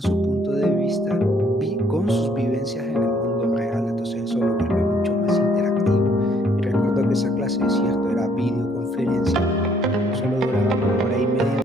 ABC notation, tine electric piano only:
X:1
M:4/4
L:1/8
Q:"Swing 16ths" 1/4=103
K:Fm
V:1 name="Tine electric piano"
[A,FGe]2 [A,FGe]2 [B,GABc]2 z [B,FAd]- | [B,FAd] z [B,FAd]3 z2 [B,FAd] | [A,FGe]2 [A,FGe]2 [A,CGB]2 z [A,DFB]- | [A,DFB] z [A,DFB]3 z2 [A,DFB] |
[A,FGe]3 z [B,GAc] [B,GABc]2 [B,FAd] |]